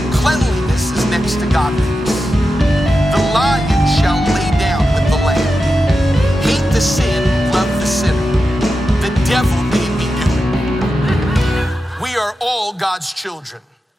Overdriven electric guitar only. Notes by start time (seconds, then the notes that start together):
Already playing: B2 G#3
0.14 B2 G#3
0.40 B2 F#3
0.68 B2 F#3
0.95 B2 G#3
1.23 B2 G#3
1.50 B2 F#3
1.76 B2 F#3
2.04 B2 G#3
2.32 B2 G#3
2.60 G2 D3
2.87 G2 D3
3.15 G2 E3
3.43 G2 E3
3.70 G2 D3
3.97 G2 D3
4.24 G2 E3
4.52 G2 E3
4.79 F#2 C#3
5.05 F#2 C#3
5.33 F#2 D#3
5.60 F#2 D#3
5.88 F#2 C#3
6.16 F#2 C#3
6.43 F#2 D#3
6.70 F#2 D#3
6.97 B2 F#3
7.25 B2 F#3
7.52 B2 G#3
7.80 B2 G#3
8.06 B2 F#3
8.34 B2 F#3
8.61 B2 G#3
8.88 B2 G#3
9.15 B2 F#3
9.43 B2 F#3
9.70 B2 G#3
9.98 B2 G#3
10.26 B2 F#3
10.53 B2 F#3
10.81 B2 G#3
11.08 B2 G#3
11.35 B2 F#3 B3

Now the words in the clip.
Cleanliness is next to godliness. The lion shall lay down with the lamb. Hate the sin, love the sinner. The devil made me do it. We are all God's children.